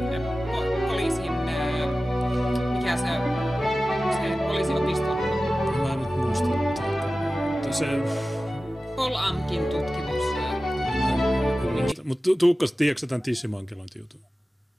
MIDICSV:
0, 0, Header, 1, 6, 480
1, 0, Start_track
1, 0, Key_signature, 2, "major"
1, 0, Tempo, 525394
1, 1160, Time_signature, 6, 3, 24, 8
1, 5479, Tempo, 548948
1, 8359, Tempo, 530973
1, 10736, End_track
2, 0, Start_track
2, 0, Title_t, "Violin section"
2, 0, Program_c, 0, 48
2, 76, Note_on_c, 0, 73, 55
2, 197, Note_on_c, 0, 76, 66
2, 198, Note_off_c, 0, 73, 0
2, 270, Note_off_c, 0, 76, 0
2, 440, Note_on_c, 0, 82, 69
2, 676, Note_off_c, 0, 82, 0
2, 687, Note_on_c, 0, 79, 70
2, 804, Note_off_c, 0, 79, 0
2, 806, Note_on_c, 0, 78, 59
2, 923, Note_off_c, 0, 78, 0
2, 924, Note_on_c, 0, 76, 67
2, 1161, Note_on_c, 0, 78, 78
2, 1162, Note_off_c, 0, 76, 0
2, 1396, Note_off_c, 0, 78, 0
2, 1403, Note_on_c, 0, 74, 69
2, 1642, Note_off_c, 0, 74, 0
2, 1644, Note_on_c, 0, 73, 73
2, 1883, Note_off_c, 0, 73, 0
2, 1888, Note_on_c, 0, 71, 75
2, 2586, Note_off_c, 0, 71, 0
2, 2831, Note_on_c, 0, 73, 76
2, 2879, Note_off_c, 0, 73, 0
2, 2946, Note_on_c, 0, 74, 66
2, 3066, Note_off_c, 0, 74, 0
2, 3067, Note_on_c, 0, 76, 79
2, 3304, Note_on_c, 0, 81, 90
2, 3310, Note_off_c, 0, 76, 0
2, 3544, Note_off_c, 0, 81, 0
2, 3552, Note_on_c, 0, 79, 81
2, 3668, Note_on_c, 0, 78, 72
2, 3670, Note_off_c, 0, 79, 0
2, 3791, Note_off_c, 0, 78, 0
2, 3791, Note_on_c, 0, 76, 79
2, 4032, Note_off_c, 0, 76, 0
2, 4270, Note_on_c, 0, 73, 74
2, 4382, Note_off_c, 0, 73, 0
2, 4384, Note_on_c, 0, 74, 60
2, 4433, Note_off_c, 0, 74, 0
2, 4499, Note_on_c, 0, 78, 80
2, 4572, Note_off_c, 0, 78, 0
2, 4737, Note_on_c, 0, 83, 93
2, 4980, Note_off_c, 0, 83, 0
2, 4985, Note_on_c, 0, 81, 77
2, 5103, Note_on_c, 0, 79, 67
2, 5109, Note_off_c, 0, 81, 0
2, 5153, Note_off_c, 0, 79, 0
2, 5229, Note_on_c, 0, 81, 73
2, 5302, Note_off_c, 0, 81, 0
2, 5713, Note_on_c, 0, 69, 71
2, 5820, Note_off_c, 0, 69, 0
2, 5822, Note_on_c, 0, 71, 69
2, 5942, Note_off_c, 0, 71, 0
2, 5943, Note_on_c, 0, 74, 71
2, 6177, Note_on_c, 0, 79, 76
2, 6180, Note_off_c, 0, 74, 0
2, 6417, Note_off_c, 0, 79, 0
2, 6418, Note_on_c, 0, 76, 63
2, 6488, Note_off_c, 0, 76, 0
2, 6660, Note_on_c, 0, 74, 66
2, 6899, Note_off_c, 0, 74, 0
2, 6904, Note_on_c, 0, 73, 64
2, 7635, Note_off_c, 0, 73, 0
2, 8597, Note_on_c, 0, 73, 87
2, 8712, Note_off_c, 0, 73, 0
2, 8727, Note_on_c, 0, 74, 72
2, 8844, Note_on_c, 0, 78, 89
2, 8846, Note_off_c, 0, 74, 0
2, 9082, Note_on_c, 0, 83, 99
2, 9085, Note_off_c, 0, 78, 0
2, 9322, Note_on_c, 0, 81, 87
2, 9324, Note_off_c, 0, 83, 0
2, 9443, Note_off_c, 0, 81, 0
2, 9453, Note_on_c, 0, 79, 81
2, 9499, Note_off_c, 0, 79, 0
2, 9561, Note_on_c, 0, 78, 101
2, 9797, Note_off_c, 0, 78, 0
2, 9802, Note_on_c, 0, 81, 125
2, 10040, Note_on_c, 0, 76, 95
2, 10042, Note_off_c, 0, 81, 0
2, 10275, Note_off_c, 0, 76, 0
2, 10278, Note_on_c, 0, 74, 86
2, 10515, Note_on_c, 0, 72, 101
2, 10518, Note_off_c, 0, 74, 0
2, 10736, Note_off_c, 0, 72, 0
2, 10736, End_track
3, 0, Start_track
3, 0, Title_t, "Violin section"
3, 0, Program_c, 1, 48
3, 0, Note_on_c, 1, 73, 61
3, 0, Note_on_c, 1, 78, 61
3, 429, Note_off_c, 1, 73, 0
3, 435, Note_off_c, 1, 78, 0
3, 446, Note_on_c, 1, 78, 63
3, 447, Note_on_c, 1, 73, 65
3, 1149, Note_off_c, 1, 73, 0
3, 1149, Note_off_c, 1, 78, 0
3, 1168, Note_on_c, 1, 74, 71
3, 1168, Note_on_c, 1, 78, 64
3, 1870, Note_off_c, 1, 78, 0
3, 1871, Note_off_c, 1, 74, 0
3, 1882, Note_on_c, 1, 74, 68
3, 1882, Note_on_c, 1, 78, 69
3, 2583, Note_off_c, 1, 74, 0
3, 2583, Note_off_c, 1, 78, 0
3, 2602, Note_on_c, 1, 79, 75
3, 2603, Note_on_c, 1, 74, 77
3, 3301, Note_off_c, 1, 74, 0
3, 3314, Note_on_c, 1, 76, 78
3, 3315, Note_off_c, 1, 79, 0
3, 3316, Note_on_c, 1, 81, 70
3, 4022, Note_off_c, 1, 81, 0
3, 4033, Note_on_c, 1, 81, 70
3, 4034, Note_off_c, 1, 76, 0
3, 4035, Note_on_c, 1, 74, 72
3, 4737, Note_off_c, 1, 81, 0
3, 4753, Note_off_c, 1, 74, 0
3, 4757, Note_on_c, 1, 73, 73
3, 4757, Note_on_c, 1, 81, 76
3, 5465, Note_off_c, 1, 73, 0
3, 5465, Note_off_c, 1, 81, 0
3, 5475, Note_on_c, 1, 74, 68
3, 5478, Note_on_c, 1, 81, 70
3, 6144, Note_off_c, 1, 74, 0
3, 6146, Note_off_c, 1, 81, 0
3, 6187, Note_on_c, 1, 79, 64
3, 6189, Note_on_c, 1, 76, 64
3, 6895, Note_off_c, 1, 76, 0
3, 6908, Note_off_c, 1, 79, 0
3, 6911, Note_on_c, 1, 76, 55
3, 6912, Note_off_c, 1, 76, 0
3, 6912, Note_on_c, 1, 76, 54
3, 7577, Note_off_c, 1, 76, 0
3, 7637, Note_on_c, 1, 78, 63
3, 7707, Note_off_c, 1, 78, 0
3, 7880, Note_on_c, 1, 76, 52
3, 8116, Note_off_c, 1, 76, 0
3, 8125, Note_on_c, 1, 78, 61
3, 8361, Note_off_c, 1, 78, 0
3, 8611, Note_on_c, 1, 61, 72
3, 8720, Note_off_c, 1, 61, 0
3, 8741, Note_on_c, 1, 62, 54
3, 8786, Note_off_c, 1, 62, 0
3, 8853, Note_on_c, 1, 66, 80
3, 9085, Note_off_c, 1, 66, 0
3, 9089, Note_on_c, 1, 71, 91
3, 9322, Note_off_c, 1, 71, 0
3, 9339, Note_on_c, 1, 69, 77
3, 9452, Note_off_c, 1, 69, 0
3, 9456, Note_on_c, 1, 67, 75
3, 9502, Note_off_c, 1, 67, 0
3, 9567, Note_on_c, 1, 66, 89
3, 9639, Note_off_c, 1, 66, 0
3, 9806, Note_on_c, 1, 69, 96
3, 10039, Note_off_c, 1, 69, 0
3, 10041, Note_on_c, 1, 64, 95
3, 10276, Note_off_c, 1, 64, 0
3, 10276, Note_on_c, 1, 62, 81
3, 10348, Note_off_c, 1, 62, 0
3, 10522, Note_on_c, 1, 60, 87
3, 10736, Note_off_c, 1, 60, 0
3, 10736, End_track
4, 0, Start_track
4, 0, Title_t, "Viola section"
4, 0, Program_c, 2, 48
4, 0, Note_on_c, 2, 61, 60
4, 0, Note_on_c, 2, 66, 62
4, 425, Note_off_c, 2, 66, 0
4, 427, Note_off_c, 2, 61, 0
4, 436, Note_on_c, 2, 66, 66
4, 438, Note_on_c, 2, 61, 66
4, 1143, Note_off_c, 2, 66, 0
4, 1144, Note_off_c, 2, 61, 0
4, 1165, Note_on_c, 2, 66, 64
4, 1166, Note_on_c, 2, 59, 64
4, 1869, Note_off_c, 2, 66, 0
4, 1873, Note_off_c, 2, 59, 0
4, 1884, Note_on_c, 2, 59, 71
4, 1884, Note_on_c, 2, 66, 73
4, 2584, Note_off_c, 2, 59, 0
4, 2584, Note_off_c, 2, 66, 0
4, 2600, Note_on_c, 2, 59, 71
4, 2601, Note_on_c, 2, 71, 73
4, 3300, Note_off_c, 2, 59, 0
4, 3310, Note_on_c, 2, 55, 75
4, 3312, Note_on_c, 2, 69, 81
4, 3314, Note_off_c, 2, 71, 0
4, 4017, Note_off_c, 2, 55, 0
4, 4018, Note_off_c, 2, 69, 0
4, 4027, Note_on_c, 2, 54, 74
4, 4027, Note_on_c, 2, 69, 79
4, 4734, Note_off_c, 2, 69, 0
4, 4749, Note_off_c, 2, 54, 0
4, 4750, Note_on_c, 2, 69, 72
4, 4753, Note_on_c, 2, 55, 73
4, 5462, Note_off_c, 2, 69, 0
4, 5473, Note_on_c, 2, 54, 70
4, 5475, Note_on_c, 2, 69, 67
4, 5478, Note_off_c, 2, 55, 0
4, 6143, Note_off_c, 2, 54, 0
4, 6144, Note_off_c, 2, 69, 0
4, 6183, Note_on_c, 2, 71, 64
4, 6184, Note_on_c, 2, 52, 64
4, 6894, Note_off_c, 2, 52, 0
4, 6903, Note_on_c, 2, 69, 59
4, 6904, Note_on_c, 2, 52, 64
4, 6906, Note_off_c, 2, 71, 0
4, 8153, Note_off_c, 2, 69, 0
4, 8154, Note_off_c, 2, 52, 0
4, 8358, Note_on_c, 2, 69, 75
4, 9049, Note_off_c, 2, 69, 0
4, 9087, Note_on_c, 2, 66, 80
4, 9790, Note_off_c, 2, 66, 0
4, 9808, Note_on_c, 2, 69, 102
4, 10736, Note_off_c, 2, 69, 0
4, 10736, End_track
5, 0, Start_track
5, 0, Title_t, "Cello section"
5, 0, Program_c, 3, 48
5, 85, Note_on_c, 3, 61, 63
5, 201, Note_on_c, 3, 64, 80
5, 203, Note_off_c, 3, 61, 0
5, 436, Note_off_c, 3, 64, 0
5, 441, Note_on_c, 3, 70, 88
5, 681, Note_off_c, 3, 70, 0
5, 681, Note_on_c, 3, 67, 92
5, 799, Note_off_c, 3, 67, 0
5, 809, Note_on_c, 3, 66, 76
5, 924, Note_on_c, 3, 64, 81
5, 925, Note_off_c, 3, 66, 0
5, 997, Note_off_c, 3, 64, 0
5, 1163, Note_on_c, 3, 66, 90
5, 1236, Note_off_c, 3, 66, 0
5, 1403, Note_on_c, 3, 62, 80
5, 1637, Note_off_c, 3, 62, 0
5, 1644, Note_on_c, 3, 61, 90
5, 1717, Note_off_c, 3, 61, 0
5, 1885, Note_on_c, 3, 59, 77
5, 2585, Note_off_c, 3, 59, 0
5, 2830, Note_on_c, 3, 61, 82
5, 2879, Note_off_c, 3, 61, 0
5, 2956, Note_on_c, 3, 62, 77
5, 3003, Note_off_c, 3, 62, 0
5, 3074, Note_on_c, 3, 64, 90
5, 3147, Note_off_c, 3, 64, 0
5, 3310, Note_on_c, 3, 69, 111
5, 3547, Note_off_c, 3, 69, 0
5, 3553, Note_on_c, 3, 67, 94
5, 3601, Note_off_c, 3, 67, 0
5, 3680, Note_on_c, 3, 66, 94
5, 3793, Note_on_c, 3, 64, 91
5, 3794, Note_off_c, 3, 66, 0
5, 4033, Note_off_c, 3, 64, 0
5, 4267, Note_on_c, 3, 61, 89
5, 4316, Note_off_c, 3, 61, 0
5, 4392, Note_on_c, 3, 62, 69
5, 4440, Note_off_c, 3, 62, 0
5, 4507, Note_on_c, 3, 66, 93
5, 4745, Note_off_c, 3, 66, 0
5, 4749, Note_on_c, 3, 71, 104
5, 4822, Note_off_c, 3, 71, 0
5, 4992, Note_on_c, 3, 69, 82
5, 5041, Note_off_c, 3, 69, 0
5, 5124, Note_on_c, 3, 67, 86
5, 5233, Note_on_c, 3, 69, 93
5, 5237, Note_off_c, 3, 67, 0
5, 5307, Note_off_c, 3, 69, 0
5, 5708, Note_on_c, 3, 57, 78
5, 5818, Note_off_c, 3, 57, 0
5, 5828, Note_on_c, 3, 59, 74
5, 5938, Note_on_c, 3, 62, 81
5, 5942, Note_off_c, 3, 59, 0
5, 6175, Note_on_c, 3, 67, 88
5, 6177, Note_off_c, 3, 62, 0
5, 6412, Note_off_c, 3, 67, 0
5, 6415, Note_on_c, 3, 64, 74
5, 6654, Note_off_c, 3, 64, 0
5, 6656, Note_on_c, 3, 62, 81
5, 6899, Note_on_c, 3, 61, 75
5, 6902, Note_off_c, 3, 62, 0
5, 7632, Note_off_c, 3, 61, 0
5, 8357, Note_on_c, 3, 50, 75
5, 9000, Note_off_c, 3, 50, 0
5, 9082, Note_on_c, 3, 50, 76
5, 9717, Note_off_c, 3, 50, 0
5, 9797, Note_on_c, 3, 48, 89
5, 10432, Note_off_c, 3, 48, 0
5, 10516, Note_on_c, 3, 48, 91
5, 10736, Note_off_c, 3, 48, 0
5, 10736, End_track
6, 0, Start_track
6, 0, Title_t, "Double bass section"
6, 0, Program_c, 4, 48
6, 0, Note_on_c, 4, 34, 67
6, 1132, Note_off_c, 4, 34, 0
6, 1158, Note_on_c, 4, 35, 73
6, 2567, Note_off_c, 4, 35, 0
6, 2598, Note_on_c, 4, 35, 80
6, 3299, Note_off_c, 4, 35, 0
6, 3309, Note_on_c, 4, 37, 75
6, 4029, Note_on_c, 4, 38, 77
6, 4031, Note_off_c, 4, 37, 0
6, 4748, Note_on_c, 4, 28, 75
6, 4750, Note_off_c, 4, 38, 0
6, 5461, Note_off_c, 4, 28, 0
6, 5475, Note_on_c, 4, 30, 77
6, 6144, Note_off_c, 4, 30, 0
6, 6177, Note_on_c, 4, 31, 63
6, 6901, Note_on_c, 4, 33, 57
6, 6903, Note_off_c, 4, 31, 0
6, 8153, Note_off_c, 4, 33, 0
6, 8355, Note_on_c, 4, 38, 84
6, 8998, Note_off_c, 4, 38, 0
6, 9080, Note_on_c, 4, 38, 73
6, 9716, Note_off_c, 4, 38, 0
6, 9800, Note_on_c, 4, 36, 93
6, 10434, Note_off_c, 4, 36, 0
6, 10521, Note_on_c, 4, 36, 97
6, 10736, Note_off_c, 4, 36, 0
6, 10736, End_track
0, 0, End_of_file